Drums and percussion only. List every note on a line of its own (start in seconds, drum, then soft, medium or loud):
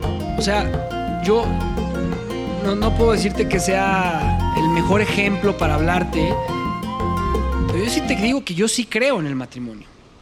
0.04 high bongo medium
0.22 high bongo soft
0.22 high conga soft
0.38 high bongo medium
0.38 high conga loud
0.56 high conga soft
0.74 high bongo medium
0.74 high conga soft
0.74 low conga medium
0.90 high bongo soft
0.90 high conga soft
1.08 high bongo soft
1.08 low bongo medium
1.08 high conga medium
1.26 high bongo soft
1.26 high conga medium
1.43 high bongo medium
1.43 high conga soft
1.60 high bongo soft
1.60 high conga soft
1.77 high bongo medium
1.77 high conga loud
1.95 high conga soft
2.12 high bongo medium
2.12 high conga soft
2.30 high bongo soft
2.30 high conga soft
2.47 high bongo soft
2.47 low bongo medium
2.47 high conga medium
2.64 high bongo soft
2.64 high conga medium
2.82 high bongo medium
2.82 high conga soft
2.99 high bongo soft
2.99 high conga soft
3.17 high bongo medium
3.17 high conga loud
3.35 high conga soft
3.52 high bongo medium
3.52 high conga soft
3.52 low conga medium
3.70 high bongo soft
3.70 high conga soft
3.87 high bongo soft
3.87 low bongo medium
3.87 high conga medium
4.04 high bongo soft
4.04 high conga medium
4.21 high bongo medium
4.21 high conga soft
4.39 high bongo soft
4.39 high conga soft
4.57 high bongo medium
4.57 high conga loud
4.74 high conga medium
4.91 high bongo medium
4.91 high conga medium
5.09 high bongo soft
5.09 low conga medium
5.27 high bongo soft
5.27 low bongo medium
5.27 low conga medium
5.44 high bongo soft
5.44 low conga medium
5.61 high bongo medium
5.61 high conga soft
5.78 high bongo soft
5.78 high conga soft
5.96 high bongo medium
5.96 high conga medium
6.13 high conga soft
6.31 high bongo medium
6.31 high conga soft
6.31 low conga medium
6.48 high bongo soft
6.48 high conga soft
6.48 low conga medium
6.65 high bongo soft
6.65 low bongo medium
6.65 high conga loud
6.83 high bongo soft
6.83 high conga medium
7.00 high bongo medium
7.00 high conga soft
7.17 high bongo soft
7.17 high conga soft
7.34 high bongo medium
7.34 high conga medium
7.53 high conga soft
7.69 high bongo medium
7.69 high conga soft
7.87 high bongo soft
7.87 high conga soft
8.05 high bongo soft
8.05 low bongo medium
8.05 high conga medium
8.22 high bongo soft
8.22 high conga medium